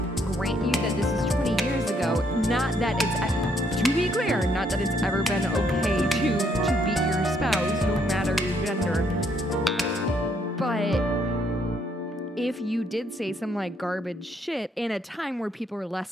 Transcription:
Already playing: F3 A#3 D4 F4 G4 A4
0.04 high conga
0.17 G1, kick, shaker
0.33 shaker
0.44 A#3 D4 F4 A#4, shaker
0.61 D2
0.72 A#3 D4 F4 C5, finger snap, high conga, shaker
0.89 shaker
0.99 A#1 D3 A#3 C4 D4 F5 A6, kick, shaker
1.03 F4 A4 C5
1.18 low conga
1.30 D5, kick, shaker
1.45 A#1, high conga, shaker
1.59 C5, finger snap, shaker
1.87 D5, shaker
1.99 A#2 C4 D4, shaker
2.03 F4 A4
2.15 kick, shaker
2.31 high conga
2.43 A#1, shaker
2.59 shaker
2.72 shaker
2.87 A#1
2.94 A#5
3.00 A5, finger snap, high conga, shaker
3.16 shaker
3.25 A#1 C4 D4, kick, shaker
3.30 F4 A4
3.43 low conga
3.57 shaker
3.71 A#1, high conga, shaker
3.85 finger snap, shaker
4.13 shaker
4.25 A#2 C4 D4, shaker
4.30 F4 A4
4.41 kick, shaker
4.57 high conga
4.70 A#1, kick, shaker
4.86 shaker
4.98 shaker
5.14 A#1
5.26 finger snap, high conga, shaker
5.42 shaker
5.51 D#2 D#3 F#3 A#3 D#4, kick, shaker
5.55 F4 F#4 C5
5.69 low conga
5.83 D5, kick, shaker
5.98 D#2, high conga, shaker
6.11 finger snap, shaker
6.40 D#5, shaker
6.52 A#1 A#3 D#4, shaker
6.56 F4 F#4
6.68 F5, kick, shaker
6.83 high conga
6.96 D#2 F#5, shaker
7.12 shaker
7.25 D#5, shaker
7.40 D#2
7.52 D#5, finger snap, high conga, shaker
7.68 shaker
7.78 G1 F3 A#3 D4 G4 A4 D5, kick, shaker
7.83 F4 A4
7.96 low conga
8.09 shaker
8.24 G1, high conga, shaker
8.38 finger snap, shaker
8.66 shaker
8.79 G2 A#3 D4, shaker
8.83 F4 A4
8.94 kick, shaker
9.10 high conga
9.23 D2, kick, shaker
9.39 shaker
9.50 A#3 D4 F4 A#4, shaker
9.66 G2
9.78 A#3 D4 F4 C5, finger snap, high conga, shaker
9.95 shaker
10.03 C4 D4
10.07 A#1 F3 A#3 D4 F4 A4 D5, kick
10.13 A4
10.88 C4 D4
10.93 A#1 F4 D5, kick
10.98 A4

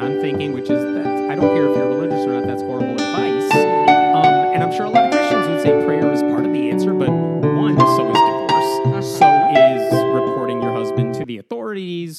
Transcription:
Already playing: D4 B4 G5
0.00 G4
0.34 G2
0.69 D4
1.05 G4
1.40 G2 D4 G4 B4
1.75 D4
2.11 G4
2.44 G2
2.80 C4
2.98 D4
3.18 G4
3.51 D3 D4 F#4 A5
3.55 A4
3.88 D4 F#5
4.23 F#4 F#5
4.58 D3
4.94 C4 F5
5.12 D4
5.30 F#4 D5
5.65 D3 D4 F#4 A4
6.02 D4
6.38 F#4
6.71 F#3
7.07 E3
7.43 D3
7.77 C3 E4 G4 C5 C6
8.13 E4 A#5
8.49 G4 A#5
8.84 C3
9.21 E4 G5
9.55 G4 E5
9.91 C3 E4 G4 C5
10.27 E4
10.62 G4
10.97 C3

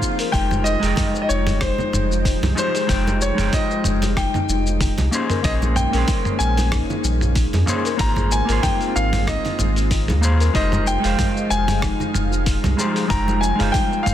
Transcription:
Already playing: F3 G#3 A#3 C4 D#4 F4 G#4 C5, swell
0.01 D#4, kick, shaker
0.19 A#4, open hi-hat, shaker
0.32 F1 F3 G#3 D#4 F4 G4 C5 G5, kick, open hi-hat, shaker
0.51 G4, mid tom, high conga, shaker
0.64 D#4 D#5, shaker
0.80 F1 G#3 D#4 F4 G#4, open hi-hat, shaker
0.85 D#5 G5
0.96 D#4, kick, mid tom, open hi-hat, high conga, shaker
1.14 C5, shaker
1.22 D#5
1.29 F1 D#4 C#5, shaker
1.47 G4, mid tom, open hi-hat, high conga, shaker
1.61 D#4 C5, kick, cross-stick, open hi-hat, shaker
1.78 D#4, low conga, shaker
1.93 F1 D#4, mid tom, high conga, shaker
2.11 F4, shaker
2.25 D#4, kick, open hi-hat, shaker
2.42 C2 G4, mid tom, open hi-hat, high conga, low conga, shaker
2.55 G#3 D#4 F4 G4 C5, shaker
2.75 G#4, open hi-hat, shaker
2.87 F1 G#3 D#4 F4 C5 G5, kick, mid tom, open hi-hat, shaker
3.07 G4, high conga, shaker
3.22 D#4 C#5, shaker
3.35 F1 G#3 D#4 F4, mid tom, open hi-hat
3.39 G#4 C5 G5, shaker
3.53 D#4 D#5, kick, open hi-hat, high conga, shaker
3.71 C5, shaker
3.84 F1 D#4, mid tom, shaker
4.02 G4, open hi-hat, high conga, shaker
4.17 D#4 G5, kick, cross-stick, open hi-hat, shaker
4.34 D#4, mid tom, low conga, shaker
4.49 F1 D#4, high conga, shaker
4.67 F4, shaker
4.81 D#4, kick, mid tom, open hi-hat, shaker
4.98 C2 G4, open hi-hat, high conga, low conga, shaker
5.11 G#3 A#3 C#4 D#4 G#4 C5, shaker
5.30 A#4, mid tom, open hi-hat, shaker
5.43 A#1 A#3 C#4 D#4 G#4 C5 D#5, kick, open hi-hat, shaker
5.62 G#4, high conga, shaker
5.76 D#4 G5, mid tom, shaker
5.91 A#1 A#3 C#4 D#4 A#4, open hi-hat, shaker
5.96 G#4 C5
6.08 D#4, kick, open hi-hat, high conga, shaker
6.25 C5, mid tom, shaker
6.39 A#1 D#4 G#5, shaker
6.57 G#4, open hi-hat, high conga, shaker
6.72 D#4, kick, cross-stick, mid tom, open hi-hat, shaker
6.90 D#4, low conga, shaker
7.04 A#1 D#4, high conga, shaker
7.21 F4, mid tom, shaker
7.35 D#4, kick, open hi-hat, shaker
7.53 F2 G#4, open hi-hat, high conga, low conga, shaker
7.66 A#3 C#4 D#4 G#4 C5, mid tom, shaker
7.85 A#4, open hi-hat, shaker
7.97 G#1 G#3 A#3 C4 D#4 F4 G#4 C5 A#5, kick, open hi-hat, shaker
8.16 G#4, mid tom, high conga, shaker
8.31 D#4 G#5, shaker
8.45 G#1 A#3 D#4 F4 A#4, open hi-hat
8.49 G#4 C5, shaker
8.63 D#4 G5, kick, mid tom, open hi-hat, high conga, shaker
8.81 open hi-hat, shaker
8.95 G#1 D#4 F5, shaker
9.13 G#4, mid tom, open hi-hat, high conga, shaker
9.27 D#4 D#5, kick, cross-stick, open hi-hat, shaker
9.45 D#4, open hi-hat, low conga, shaker
9.59 G#1 D#4, mid tom, high conga, shaker
9.76 F4, open hi-hat, shaker
9.91 D#4, kick, open hi-hat, shaker
10.08 D#2 G#4, mid tom, open hi-hat, high conga, low conga, shaker
10.21 A#3 D#4 F4 G#4 C5, shaker
10.40 A#4, open hi-hat, shaker
10.53 F1 F3 G#3 D#4 F4 G4 C5 D#5, kick, open hi-hat, shaker
10.57 F5
10.72 G4, mid tom, high conga, shaker
10.87 D#4 G5, shaker
11.00 G#3 D#4 F4
11.04 F1 G#4 C5 F5, open hi-hat, shaker
11.19 D#4, kick, mid tom, open hi-hat, high conga, shaker
11.37 C5, shaker
11.50 F1 D#4 G#5, shaker
11.67 G4, mid tom, open hi-hat, high conga, shaker
11.82 D#4, kick, cross-stick, open hi-hat, shaker
11.99 D#4, low conga, shaker
12.14 F1 D#4, mid tom, high conga, shaker
12.31 F4, shaker
12.45 D#4, kick, open hi-hat, shaker
12.63 C2 G4, mid tom, open hi-hat, high conga, low conga, shaker
12.77 G#3 D#4 F4 G4 G#4 C5, shaker
12.95 G#4, open hi-hat, shaker
13.08 F1 G#3 D#4 F4 C5 G5 A#5, kick, mid tom, open hi-hat, shaker
13.28 G4, high conga, shaker
13.41 D#4 G#5, shaker
13.55 G#3 D#4 F4 G#4
13.60 F1 C5 F5, mid tom, open hi-hat, shaker
13.72 D#4 G5, kick, open hi-hat, high conga, shaker
13.91 C5, shaker
14.03 F1 D#4 F5, mid tom
14.07 shaker

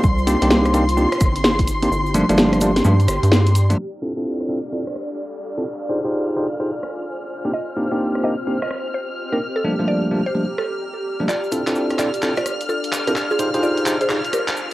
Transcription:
Already playing: C4 F4 C5 C6
0.03 C2, kick, cabasa
0.18 cabasa
0.27 A#3 C4 D4 D#4 G4, closed hi-hat, cabasa
0.40 C2 A#3 C4 D4 D#4 G4, closed hi-hat, cabasa
0.50 G4, snare, cabasa
0.65 cross-stick, closed hi-hat, cabasa
0.74 A#3 C4 D4 D#4 G4, closed hi-hat, cabasa
0.89 closed hi-hat, cabasa
0.97 A#3 C4 D4 D#4 G4, cabasa
1.12 cross-stick, closed hi-hat, cabasa
1.20 G1, kick, cross-stick, closed hi-hat, cabasa
1.36 closed hi-hat, cabasa
1.44 snare, cabasa
1.59 kick, closed hi-hat, cabasa
1.68 closed hi-hat, cabasa
1.82 A#3 C4 D4 D#4 G4, closed hi-hat, cabasa
1.91 G1, cabasa
2.06 cabasa
2.14 F3 G3 A3 A#3 D4, closed hi-hat, cabasa
2.29 G1 F3 G3 A3 A#3 D4, closed hi-hat, cabasa
2.37 snare, cabasa
2.53 cross-stick, closed hi-hat, cabasa
2.61 F3 G3 A3 A#3 D4 D5, closed hi-hat, cabasa
2.76 snare, closed hi-hat, cabasa
2.84 G2 F3 G3 A3 A#3 D4, cabasa
3.00 closed hi-hat, cabasa
3.08 G1, cross-stick, closed hi-hat, cabasa
3.23 G2, closed hi-hat, cabasa
3.32 snare, cabasa
3.46 closed hi-hat, cabasa
3.55 closed hi-hat, cabasa
3.70 F3 G3 A3 A#3 D4, closed hi-hat, cabasa
3.78 D4 F6, crash, downlifter
4.02 C4 D4 E4 F4 A4
4.17 C4 D4 E4 F4 A4
4.40 cross-stick
4.49 C4 D4 E4 F4 A4
4.65 F5
4.72 C4 D4 E4 F4 A4
4.87 cross-stick
4.96 cross-stick
5.57 C4 D4 E4 F4 A4
5.66 F4
5.87 D#4 F4 G4 G#4 C5
6.04 D#4 F4 G4 G#4 C5
6.36 D#4 F4 G4 G#4 C5
6.60 D#4 F4 G4 G#4 C5
6.83 cross-stick
7.30 C4
7.45 A#3 C4 D4 D#4 G4
7.54 D#5
7.70 G4
7.77 A#3 C4 D4 D#4 G4
7.92 A#3 C4 D4 D#4 G4
8.15 cross-stick
8.24 A#3 C4 D4 D#4 G4 D#5
8.47 A#3 C4 D4 D#4 G4
8.62 D#5, cross-stick
8.71 cross-stick
8.94 C5
9.32 A#3 C4 D4 D#4 G4 A#4
9.56 A4
9.64 F3 G3 A3 A#3 D4
9.79 F3 G3 A3 A#3 D4
9.88 D5
10.11 F3 G3 A3 A#3 D4
10.18 D5
10.26 C5
10.35 F3 G3 A3 A#3 D4
10.58 A4, cross-stick
11.20 F3 G3 A3 A#3 D4
11.28 D4 F4 D5 F6, clap, riser, cabasa
11.44 cabasa
11.52 C4 D4 E4 F4 A4, closed hi-hat, cabasa
11.67 C4 D4 E4 F4 A4, clap, closed hi-hat, cabasa
11.74 F5, cabasa
11.89 cross-stick, closed hi-hat, cabasa
11.98 C4 D4 E4 F4 A4 D5, clap, closed hi-hat, cabasa
12.14 closed hi-hat, cabasa
12.22 C4 D4 E4 F4 A4, clap, cabasa
12.36 F4 D5, cross-stick, closed hi-hat, cabasa
12.46 cross-stick, closed hi-hat, cabasa
12.61 closed hi-hat, cabasa
12.69 F4 A4, cabasa
12.84 closed hi-hat, cabasa
12.93 clap, closed hi-hat, cabasa
13.08 C4 D4 E4 F4 G4 A4 A#4, closed hi-hat, cabasa
13.16 F4, clap, cabasa
13.31 F4 G#4 C5, cabasa
13.39 D#4 F4 G4 G#4 C5, closed hi-hat, cabasa
13.54 D#4 F4 G4 G#4 C5, closed hi-hat, cabasa
13.63 F4 D5, cabasa
13.78 closed hi-hat, cabasa
13.86 D#4 F4 G4 G#4 C5, clap, closed hi-hat, cabasa
14.01 G#4 C5, closed hi-hat, cabasa
14.10 D#4 F4 G4 G#4 C5, clap, cabasa
14.25 closed hi-hat, cabasa
14.33 G4 A#4, cross-stick, closed hi-hat, cabasa
14.48 clap, closed hi-hat, cabasa
14.57 cabasa

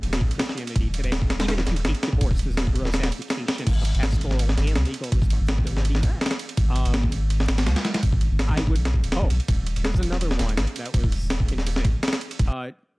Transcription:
Already playing: D#1
0.03 ride
0.13 snare, ride
0.21 kick
0.31 ride
0.39 snare, ride
0.49 snare
0.58 ride
0.67 ride
0.76 D#1, kick, ride
0.94 ride
1.03 D#1, ride
1.12 snare, ride
1.22 kick
1.30 snare, ride
1.40 snare, ride
1.48 snare, ride
1.58 snare
1.66 D#1, snare, ride
1.76 ride
1.85 G#1, snare, ride
1.94 ride
2.03 snare, ride
2.13 kick
2.21 D#1, kick, ride
2.31 kick
2.39 ride
2.49 D#1
2.57 snare, ride
2.67 kick
2.76 ride
2.85 snare
2.94 snare, ride
3.04 snare, ride
3.12 ride
3.22 ride
3.30 snare, ride
3.48 snare, ride
3.58 ride
3.67 G#1, kick, crash, ride
3.85 ride
3.94 G#1, ride
4.03 snare, ride
4.13 kick
4.21 ride
4.31 snare
4.39 ride
4.49 snare
4.57 G#1, snare, ride
4.67 ride
4.76 C#2, snare, ride
4.85 ride
4.94 ride
5.04 ride
5.12 G#1, kick, ride
5.22 kick
5.30 ride
5.40 G#1
5.48 snare, ride
5.58 kick
5.67 ride
5.77 snare
5.85 ride
5.95 snare
6.03 kick, ride
6.21 snare, ride
6.26 snare, ride
6.31 snare, ride
6.39 ride
6.49 ride
6.57 G#1, kick, ride
6.76 ride
6.85 G#1, ride
6.94 snare, ride
7.04 kick
7.12 ride
7.30 ride
7.40 snare
7.48 G#1, snare, ride
7.58 snare, ride
7.66 C#2, snare, ride
7.76 snare, ride
7.85 snare, ride
7.94 snare, ride
8.03 G#1, kick, ride
8.13 kick
8.21 ride
8.31 G#1
8.39 snare, ride
8.49 kick
8.57 snare, ride
8.67 kick
8.76 B1, ride
8.85 snare, ride
8.94 kick
9.03 D#1, ride
9.12 snare, ride
9.22 kick
9.30 B1, ride
9.40 ride
9.48 D#1, kick, ride
9.66 ride
9.76 D#1, ride
9.85 snare, ride
9.94 kick
10.03 ride
10.13 snare
10.21 ride
10.31 snare
10.39 D#1, snare, ride
10.49 ride
10.57 G#1, snare, ride
10.67 ride
10.76 ride
10.85 ride
10.94 D#1, kick, ride
11.04 kick
11.12 ride
11.22 D#1
11.30 snare, ride
11.40 kick
11.48 ride
11.58 snare
11.67 ride
11.76 snare
11.85 kick, ride
12.03 snare, ride
12.08 snare, ride
12.13 snare, ride
12.21 ride
12.31 ride
12.39 D#1, kick, ride

